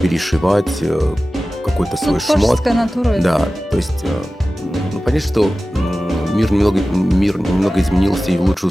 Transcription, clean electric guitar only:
0.00 0.16 A4 medium
0.16 0.31 F#4 medium
0.32 0.99 F#4 medium
1.34 1.51 A4 loud
1.50 1.67 C5 medium
1.67 1.84 F5 medium
1.85 2.18 G5 medium
2.18 2.52 A5 medium
2.54 2.70 B5 medium
3.05 3.54 D5 loud
3.56 3.72 D5 medium
3.72 3.88 A4 medium
3.88 4.05 G4 medium
4.04 4.71 D4 medium
5.75 6.25 D5 loud
6.26 6.43 D5 medium
6.43 6.60 A4 medium
6.60 6.77 F4 medium
6.78 7.11 D4 loud
7.61 7.78 C#5 medium
7.61 7.78 F5 medium
7.79 7.95 C#5 medium
7.79 7.95 F5 medium
7.96 8.12 C#5 medium
7.96 8.13 F5 medium
8.13 8.27 G4 medium
8.13 8.28 C5 loud
8.29 8.44 G4 medium
8.29 8.45 C5 medium
8.45 8.54 G4 medium
8.45 8.54 C5 medium

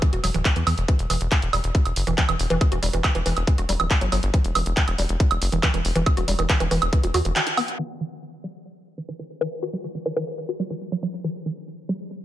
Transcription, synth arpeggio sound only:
0.13 0.16 F#4 medium
0.24 0.27 F#3 medium
0.34 0.37 E3 medium
0.56 0.63 E3 medium
0.67 0.72 E3 medium
0.88 0.96 E3 medium
1.10 1.17 E3 medium
1.53 1.58 G3 medium
2.07 2.12 E3 medium
2.18 2.23 E3 medium
2.29 2.34 E3 medium
2.50 2.55 E3 loud
2.72 2.75 F#4 medium
2.83 2.86 G3 medium
2.93 2.98 E3 medium
3.04 3.09 E3 medium
3.15 3.18 E3 loud
3.26 3.33 E3 loud
3.58 3.61 F#4 medium
3.69 3.72 G3 medium
3.80 3.85 E3 medium
4.01 4.09 F#3 medium
4.12 4.17 F#3 medium
4.34 4.41 E3 medium
4.55 4.63 E3 medium
4.98 5.03 G3 medium
5.52 5.57 E3 medium
5.63 5.68 E3 medium
5.74 5.79 E3 medium
5.96 6.00 E3 loud
6.17 6.20 F#4 medium
6.28 6.31 G3 medium
6.39 6.44 E3 medium
6.50 6.54 E3 medium
6.60 6.63 E3 loud
6.71 6.78 E3 loud
7.04 7.06 F#4 medium
7.14 7.17 F#4 loud
7.25 7.30 E3 medium
7.36 7.43 E3 medium
7.47 7.51 E4 medium
7.57 7.60 B3 loud
7.79 7.86 E3 medium
8.01 8.08 E3 medium
8.44 8.49 G3 medium
8.98 9.03 E3 medium
9.09 9.13 E3 medium
9.19 9.24 E3 medium
9.41 9.46 E3 loud
9.63 9.65 F#4 medium
9.73 9.76 G3 medium
9.84 9.89 E3 medium
9.95 10.00 E3 medium
10.06 10.09 E3 loud
10.16 10.24 E3 loud
10.49 10.52 F#4 medium
10.60 10.63 G3 medium
10.70 10.75 E3 medium
10.92 10.99 F#3 medium
11.03 11.08 F#3 medium
11.24 11.32 E3 medium
11.46 11.53 E3 medium
11.89 11.94 G3 medium

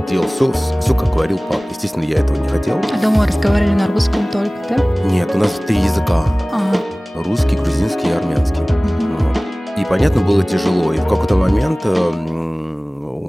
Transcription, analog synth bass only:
0.54 0.83 D#2 loud
0.87 1.15 A#1 medium
2.17 2.62 C#2 loud
3.16 3.44 D#2 medium
3.48 3.76 E2 loud
4.78 5.22 F#2 loud
5.76 6.04 D#2 loud
6.08 6.37 A#1 medium
7.39 7.83 C#2 loud
8.37 8.65 D#2 medium
8.69 8.98 E2 loud
10.00 10.44 F#2 loud
10.98 11.26 D#2 loud
11.30 11.59 A#1 medium

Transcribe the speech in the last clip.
делал все, все, как говорил папа. Естественно, я этого не хотел. А дома разговаривали на русском только, да? Нет, у нас три языка. Ага. Русский, грузинский и армянский. Угу. Вот. И, понятно, было тяжело. И в какой-то момент у